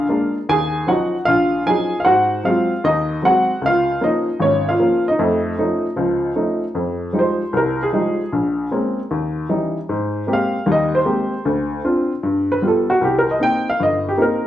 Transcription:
Already playing: F4 F5
0.09 G#3 A#3 D4
0.49 D#2 G#4 G#5
0.87 F3 F#3 C#4 D#4 F#4 F#5
1.25 A#1 F4 F5
1.66 F3 F#3 C#4 D#4 G#4 G#5
2.00 F5
2.05 G#2 F#4 F#5
2.44 F#3 G#3 C4 F4 F5
2.84 D#2 D#4 D#5
3.22 F#3 G#3 C4 F#5
3.27 F#4
3.62 C#2
3.66 F4 F5
4.01 F3 A#3 C#4 D#5
4.06 D#4
4.40 G#1 C#5
4.45 C#4
4.69 F4 F5
4.79 F3 A#3 C#4
5.08 D#4 D#5
5.19 F2 A3
5.58 F3 A3 C#4 D#4
5.96 C#2 F3
6.35 F3 A3 C#4 D#4
6.75 F2
7.13 F3 G3 G#3 D#4
7.19 C5
7.53 C2 A#4
7.83 G#4
7.93 F3 G3 G#3 D#4
8.32 A#1
8.71 G#3 A#3 C4 C#4
9.11 D#2
9.49 E3 G3 C#4 D#4
9.89 G#2
10.27 G#3 A#3 C4 G4
10.33 F5
10.66 D#2 G3
10.72 D#5
10.95 C5
11.05 G#3 A#3 C4 G4
11.45 D2
11.84 C4 D4 F4
12.23 G2
12.52 B4
12.62 G3 B3 F4
12.67 A4
12.90 F#4
13.01 C2 G4
13.19 A#4
13.31 D#5
13.40 A#3 C4 D#4 G5
13.70 F5
13.80 G1 D#5
14.09 G4
14.17 A#3 C4 D#4
14.22 A#4

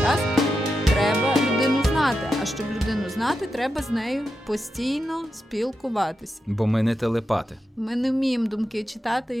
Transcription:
Already playing: G#2 D#3 G#3 C4 D#4 G#4
0.16 C4 D#4 G#4 A#4 C5 D#5, ride
0.38 D#4 G#4 C5, snare, ride
0.65 C4 D#4 G#4 C5 D#5, ride
0.86 G#2 D#4 F#4 A#4, kick, snare, ride
1.00 D#4 F#4 G#4 C5 D#5
1.14 ride
1.36 snare, ride
1.48 D#4 F#4 G#4 C5 D#5
1.63 ride
1.84 C#2 C#3 E3 C#4 E4 G#4 C#5 E5, kick, ride
2.11 C#4 E4 G#4 C#5 E5, ride
2.32 G4, snare, ride
2.60 C4 C#4 D#4 E4 G#4 A4 C#5 D#5, ride
2.81 F2 F3 A3 D#4 F#4, kick, snare, ride
2.95 D#4 F4 F#4 A4 C5
3.09 ride
3.30 snare, ride
3.43 D#4 F4 F#4 A4 C5
3.57 ride
3.78 A#1 A#2 A#3 C#4 F4 G#4 A#4 C#5, kick, ride
4.05 A#3 C#4 F4 A#4 C#5, ride
4.26 F4 C5, snare, ride
4.54 A#3 C#4 F4 A#4 C#5, ride
4.75 D#2 D#3 G#3 C#4 F4 A#4, kick, snare, ride
4.88 C#4 D#4 F4 G#4 A#4
5.03 ride
5.24 C#4 F4 G#4, snare, ride
5.37 C#4 D#4 F4 G#4 C5
5.51 snare, ride
5.72 D#2 D#3 G#3 C4 D#4 G#4 C5, kick, ride
5.99 G#3 C4 D#4 G#4 A#4 C5, ride
6.21 G#4, kick, snare, ride
6.48 G#3 C4 D#4 G#4 C5, ride
6.69 D#2 D#3 G3 A#3 D#4 G4, kick, snare, ride
6.83 G3 A#3 D#4 G4 A#4
6.98 ride
7.18 snare
7.32 G3 A#3 D#4 G4 A#4
7.45 mid tom
7.56 floor tom

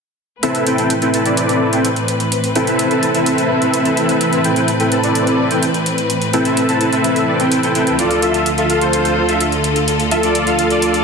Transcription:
0.43 A2 E3 C4 E4 A4 B4 E5, closed hi-hat
0.55 closed hi-hat
0.67 C4 E4 A4 B4 G5, closed hi-hat
0.78 C4 E4 A4 B4 G5, closed hi-hat
0.90 closed hi-hat
1.02 C4 E4 A4 B4 G5, closed hi-hat
1.14 C4 E4 A4 B4 A5, closed hi-hat
1.26 C4 E4 A4 B4 D5, closed hi-hat
1.37 closed hi-hat
1.49 closed hi-hat
1.73 C4 E4 A4 B4 G5, closed hi-hat
1.85 closed hi-hat
1.96 closed hi-hat
2.08 closed hi-hat
2.20 closed hi-hat
2.32 closed hi-hat
2.44 closed hi-hat
2.55 C4 E4 A4 B4 G5, closed hi-hat
2.67 C4 E4 A4 B4 E5, closed hi-hat
2.79 closed hi-hat
2.91 C4 E4 A4 B4 A5, closed hi-hat
3.03 C4 E4 A4 B4 A5, closed hi-hat
3.15 C4 E4 A4 B4 E5, closed hi-hat
3.26 closed hi-hat
3.38 closed hi-hat
3.62 closed hi-hat
3.74 closed hi-hat
3.85 closed hi-hat
3.97 closed hi-hat
4.09 closed hi-hat
4.21 C4 E4 A4 B4 E5, closed hi-hat
4.33 closed hi-hat
4.44 C4 E4 A4 B4 G5, closed hi-hat
4.56 C4 E4 A4 B4 G5, closed hi-hat
4.68 closed hi-hat
4.80 C4 E4 A4 B4 G5, closed hi-hat
4.92 C4 E4 A4 B4 A5, closed hi-hat
5.04 C4 E4 A4 B4 D5, closed hi-hat
5.15 closed hi-hat
5.27 closed hi-hat
5.51 C4 E4 A4 B4 G5, closed hi-hat
5.63 closed hi-hat
5.74 closed hi-hat
5.86 closed hi-hat
5.98 closed hi-hat
6.10 closed hi-hat
6.22 closed hi-hat
6.33 C4 E4 A4 B4 G5, closed hi-hat
6.45 C4 E4 A4 B4 E5, closed hi-hat
6.57 closed hi-hat
6.69 C4 E4 A4 B4 A5, closed hi-hat
6.81 C4 E4 A4 B4 A5, closed hi-hat
6.93 C4 E4 A4 B4 E5, closed hi-hat
7.04 closed hi-hat
7.16 closed hi-hat
7.28 C4 E4 A4 B4 D5
7.40 C4 E4 A4 B4 G5, closed hi-hat
7.52 closed hi-hat
7.63 C4 E4 A4 B4 G5, closed hi-hat
7.75 C4 E4 A4 B4 G5, closed hi-hat
7.87 closed hi-hat
7.99 D2 D3 F4 A4 D5, closed hi-hat
8.11 closed hi-hat
8.22 F4 A4 E5, closed hi-hat
8.34 F4 A4 E5, closed hi-hat
8.46 closed hi-hat
8.58 F4 A4 E5, closed hi-hat
8.70 F4 A4 F5, closed hi-hat
8.81 F4 A4 C5, closed hi-hat
8.93 closed hi-hat
9.05 closed hi-hat
9.29 F4 A4 E5, closed hi-hat
9.41 closed hi-hat
9.52 closed hi-hat
9.64 closed hi-hat
9.76 closed hi-hat
9.88 closed hi-hat
10.00 closed hi-hat
10.11 F4 A4 E5, closed hi-hat
10.23 F4 A4 D5, closed hi-hat
10.35 closed hi-hat
10.47 F4 A4 F5, closed hi-hat
10.59 F4 A4 F5, closed hi-hat
10.70 F4 A4 D5, closed hi-hat
10.82 closed hi-hat
10.94 closed hi-hat

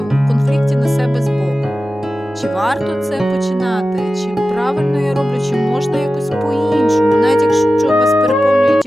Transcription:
Already playing: G#3
0.10 C#3
0.47 C#4
0.85 E4
1.26 G#4
1.63 G#2
2.03 E4
2.43 C#4
2.81 G#3
3.19 F#3
3.60 F#4
3.98 G#4
4.37 G#4
4.77 C#3
5.16 G#4
5.54 F#4
5.93 C#4
6.31 G#2 A#4
6.72 D#4
7.11 G#4
7.50 G#4
7.88 G#2 D#5
8.28 G#4 C#5
8.68 D#4

